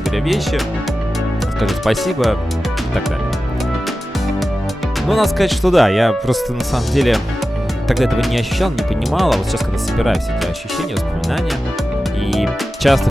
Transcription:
<<
  \new Staff \with { instrumentName = "Analog synth lead" } { \time 4/4 \key d \major \tempo 4 = 110 d''16 r8 cis''16 r8 d''8 r8 e''8 d''16 r16 cis''16 r16 | d''16 r8 b'16 r8 d''8 r8 e''8. r8. | d''16 r8 b'16 r8 d''8 r8 e''8 cis''16 r16 b'16 r16 | d''16 r8 cis''16 r8 d''8 r8 e''8. r8. |
d''16 r8 cis''16 r8 d''8 r8 e''8 d''16 r16 cis''16 r16 | d''16 r8 b'16 r8 d''8 r8 e''8. r8. | }
  \new Staff \with { instrumentName = "Analog polysynth" } { \time 4/4 \key d \major <cis' d' fis' a' cis''>16 r8 <cis' d' fis' a' cis''>16 r16 <cis' d' fis' a' cis''>16 r8 <cis' d' fis' a' cis''>16 r8 <cis' d' fis' a' cis''>16 r8 <cis' d' fis' a' cis''>16 r16 | <d' e' g' b' d''>16 r8 <d' e' g' b' d''>16 r16 <d' e' g' b' d''>16 r8 <d' e' g' b' e''>16 r8 <d' e' g' b' d''>16 r8 <b d' g' b' d''>8~ | <b d' g' b' d''>8 r16 <b d' g' b' d''>16 r16 <b d' g' b' d''>16 r2 r8 | <cis' d' fis' a' cis''>16 r8 <cis' d' fis' a' cis''>16 r16 <cis' d' fis' a' cis''>16 r8 <cis' d' fis' a' cis''>16 r8 <cis' d' fis' a' b'>16 r8 <cis' d' fis' a' cis''>16 r16 |
<cis' d' fis' a' cis''>16 r8 <cis' d' fis' a' cis''>16 r16 <cis' d' fis' a' cis''>16 r8 <cis' d' fis' a' cis''>16 r8 <cis' d' fis' a' cis''>16 r8 <cis' d' fis' a' cis''>16 r16 | <d' e' g' b' d''>16 r8 <d' e' g' b' d''>16 r16 <d' e' g' b' d''>16 r8 <d' e' g' b' d''>16 r8 <d' e' g' b' d''>16 r8 <b d' g' b' d''>8 | }
  \new Staff \with { instrumentName = "Clean electric guitar" } { \time 4/4 \key d \major d'16 r8 b16 r8 cis'16 a16 r8 b16 r16 a16 r8 d'16 | e'16 r8 b16 r8 d'16 a16 r8 b16 r16 a16 r8 d'16 | d'16 r8 b16 r8 d'16 a16 r2 | d'16 r8 b16 r8 cis'16 a16 r8 b16 r16 a16 r8 d'16 |
d'16 r8 b16 r8 cis'16 a16 r8 b16 r16 a16 r8 d'16 | e'16 r8 b16 r8 d'16 a16 r8 b16 r16 a16 r8 d'16 | }
  \new Staff \with { instrumentName = "Supersaw synth" } { \time 4/4 \key d \major << { <d fis'>1 | <d e'>2.~ <d e'>8 <d g'>8~ | <d g'>2 r2 | r1 |
r1 | r1 | } \\ { <a cis'>1 | <g b>1~ | <g b>2 r2 | r1 |
r1 | r1 | } >> }
  \new Staff \with { instrumentName = "Analog synth bass" } { \clef bass \time 4/4 \key d \major d,4 a,,8 a,,2~ a,,8 | e,4 b,,8 b,,2 g,8~ | g,4 d,8 e,8 r2 | d,4 a,,8 a,,2~ a,,8 |
d,4 a,,8 a,,2~ a,,8 | e,4 b,,8 b,,2 g,8 | }
  \new DrumStaff \with { instrumentName = "Drums" } \drummode { \time 4/4 <hh bd>8 hh16 <hh bd>16 <hc hh sn>8 <hh bd>8 hh8 <hh bd>8 <hc hh sn>16 hh16 hho8 | <hh bd>8 hh16 <hh bd>16 <hc hh sn>8 <hh bd>8 <hh bd>8 hh8 <hc hh sn>16 hh16 <hho bd>8 | <hh bd>8 hh16 bd16 <hc hh sn>8 <hh bd>8 <bd sn>4 r4 | <cymc hh bd>8 hh16 <hh bd>16 <hc hh sn>8 <hh bd>8 <hh bd>8 hh8 <hc hh sn>16 hh16 <hho bd>8 |
<hh bd>8 hh16 <hh bd>16 <hc hh sn>8 <hh bd>8 hh8 <hh bd>8 <hc hh sn>16 hh16 hho8 | <hh bd>8 hh16 <hh bd>16 <hc hh sn>8 <hh bd>8 <hh bd>8 hh8 <hc hh sn>16 hh16 <hho bd>8 | }
>>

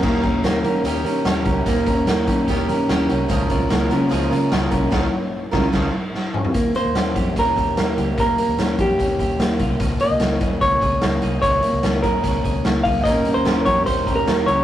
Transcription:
<<
  \new Staff \with { instrumentName = "Clean electric guitar" } { \time 4/4 \key ees \mixolydian \tempo 4 = 147 r1 | r1 | r1 | r1 |
r8 c''4. bes'2 | bes'4. g'2 r8 | r8 ees''4. des''2 | des''4. bes'2 f''8 |
ees''8. c''8. des''8 c''8. bes'8. des''8 | }
  \new Staff \with { instrumentName = "Clean electric guitar" } { \time 4/4 \key ees \mixolydian bes8 des'8 bes8 des'8 g'8 des'8 g'8 des'8 | bes8 des'8 bes8 des'8 g'8 des'8 g'8 des'8 | f8 des'8 bes8 des'8 aes'8 des'8 aes'8 des'8 | r1 |
bes8 bes8 des'8 g'8 des'8 g'8 bes8 g'8 | bes8 bes8 des'8 g'8 des'8 g'8 bes8 f'16 g'16 | f8 bes8 des'8 aes'8 des'8 aes'8 bes8 aes'8 | f8 bes8 des'8 aes'8 des'8 aes'8 bes8 aes'8 |
bes8 bes8 des'8 g'8 des'8 g'8 bes8 g'8 | }
  \new Staff \with { instrumentName = "Steel-string acoustic guitar" } { \time 4/4 \key ees \mixolydian <ees bes des' g' bes'>8 <des' g' bes'>8 <bes des' g' bes'>8 <des' g' bes'>8 <ees bes des' g' bes'>8 <des' g' bes'>8 <bes des' g' bes'>8 <des' g' bes'>8 | <ees bes des' g' bes'>8 <des' g' bes'>8 <bes des' g' bes'>8 <des' g' bes'>8 <ees bes des' g' bes'>8 <des' g' bes'>8 <bes des' g' bes'>8 <des' g' bes'>8 | <des f aes des' f' bes'>8 <aes des' f' bes'>8 <aes des' f' bes'>8 <aes des' f' bes'>8 <des f aes des' f' bes'>8 <aes des' f' bes'>8 <aes des' f' bes'>8 <aes des' f' bes'>8 | <des f aes des' f' bes'>8 r4 <aes des' f' bes'>8 <des f aes des' f' bes'>8 r4. |
r1 | r1 | r1 | r1 |
<ees bes des' g' bes'>8 <des' g' bes'>8 <ees bes des' g' bes'>8 <des' g' bes'>8 <bes des' g' bes'>8 <des' g' bes'>8 <ees bes des' g' bes'>8 <des' g' bes'>8 | }
  \new Staff \with { instrumentName = "Fingered electric bass" } { \clef bass \time 4/4 \key ees \mixolydian ees,8 ees,8 ees,8 ees8 ees,8 ees8 ees,8 des,8 | ees,8 ees,8 ees,8 ees8 ees,8 ees8 ees,8 c,8 | des,8 des,8 des,8 des8 des,8 des8 des,8 c,8 | des,8 r4 des,8 des,8 r4. |
ees,8 r16 ees,16 ees,8 f,8 ees,8 ees,8 ees,8 des,8 | ees,8 r16 ees,16 ees,8 f,8 ees,8 ees,8 ees,8 c,8 | des,8 r16 des,16 des,8 ees,8 des,8 des,8 des,8 c,8 | des,8 r16 des,16 des,8 ees,8 des,8 des,8 des,8 des,8 |
ees,8 r16 ees,16 ees,8 f,8 ees,8 ees,8 ees,8 des,8 | }
  \new DrumStaff \with { instrumentName = "Drums" } \drummode { \time 4/4 <cymc bd>8 <hh bd>8 <hh sn>8 hh8 hh8 hh8 <hh sn>8 <hh bd>8 | <hh bd>8 <hh bd>8 <hh sn>8 <hh bd>8 <hh bd sn>8 hh8 <hh sn>8 hh8 | <hh bd>8 <hh bd>8 <hh sn>8 hh8 <hh sn>8 hh8 <hh sn>8 <hh bd>8 | <cymc bd sn>4 r8 <bd sn>8 <cymc bd sn>4 sn8 toml16 tomfh16 |
<hh bd>8 hh8 <hh sn>8 <hh bd>8 <hh bd sn>8 <hh bd>8 <hh sn>8 hh8 | <hh bd>8 hh8 <hh sn>8 <hh bd>8 <hh bd>8 <hh bd>8 <hh sn>8 <hh bd>8 | <hh bd>8 hh8 <hh sn>8 <hh bd>8 <hh bd>8 <hh bd>8 <hh sn>8 hh8 | <hh bd>8 hh8 <hh sn>8 <hh bd>8 <hh bd sn>8 <hh bd>8 <hh sn>8 <hho bd>8 |
<hh bd>8 hh8 <hh sn>8 <hh bd>8 <hh bd>8 <hh bd>8 <hh sn>8 hh8 | }
>>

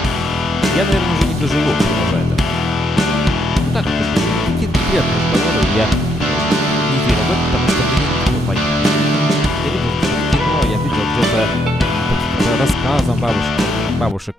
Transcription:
<<
  \new Staff \with { instrumentName = "Lead electric guitar" } { \time 4/4 \key d \mixolydian \tempo 4 = 102 r1 | r1 | r1 | r1 |
r4. b'4. d''16 b'8 a'16 | b'4 r2. | }
  \new Staff \with { instrumentName = "Distorted electric guitar" } { \clef bass \time 4/4 \key d \mixolydian <e, b, e>4 <d a d'>8 <e, b, e>8 <e, b,>8 <d a d'>8 <a, e a>8 <e, b,>8 | <e, b, e>4 <d a d'>8 <e, b, e>8 <e, b,>8 <d a d'>8 <a, e a>8 <e, b,>8 | <e, b, e>4 <d a d'>8 <e, b, e>8 <e, b,>8 <d a d'>8 <d a d'>4 | <e, b, e>4 <d a d'>8 <e, b, e>8 <e, b,>8 <d a d'>8 <d a d'>4 |
<e, b, e>4 <d a d'>8 <e, b, e>8 <e, b,>8 <d a d'>8 <a, e a>8 <e, b,>8 | <e, b, e>4 <d a d'>8 <e, b, e>8 <e, b,>8 <d a d'>8 <a, e a>8 <e, b,>8 | }
  \new Staff \with { instrumentName = "Overdriven electric guitar" } { \clef bass \time 4/4 \key d \mixolydian r1 | r1 | <e, b, e>4 <d a d'>8 <e, b, e>8 <e, b,>8 <d a d'>8 <d a d'>4 | <e, b, e>4 <d a d'>8 <e, b, e>8 <e, b,>8 <d a d'>8 <d a d'>4 |
r1 | r1 | }
  \new Staff \with { instrumentName = "Picked electric bass" } { \clef bass \time 4/4 \key d \mixolydian e,,4 d,8 e,,8 e,,8 d,8 a,,8 e,,8 | e,,4 d,8 e,,8 e,,8 d,8 a,,8 e,,8 | e,,4 d,8 e,,8 e,,8 d,8 d,4 | e,,4 d,8 e,,8 e,,8 d,8 d,4 |
e,,4 d,8 e,,8 e,,8 d,8 a,,8 e,,8 | e,,4 d,8 e,,8 e,,8 d,8 a,,8 e,,8 | }
  \new DrumStaff \with { instrumentName = "Drums" } \drummode { \time 4/4 <hho bd>4 <hho sn>8 bd8 <hho bd>8. sn16 <hho sn>4 | <hho bd>4 <hho sn>8 bd8 <hho bd>8. sn16 <hho sn>4 | <hho bd>4 <hho sn>8 bd8 <hho bd>8. sn16 <hho sn>4 | <hho bd>4 <hho sn>8 bd8 <hho bd>4 <hho sn>8 tommh16 sn16 |
<hho bd>4 <hho sn>8 bd8 <hho bd>4 <hho sn>4 | <hho bd>4 <hho sn>8 bd8 <hho bd>4 <hho sn>4 | }
>>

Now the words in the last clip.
Я, наверное, уже не доживу, продолжает она. Вот так это было. Ну, какие-то неприятные разговоры, и я э, не верил в это, потому что, ну, я не видел войны. Я, я видел где-то в кино, я видел где-то э, по каким-то рассказам бабушкам, бабушек,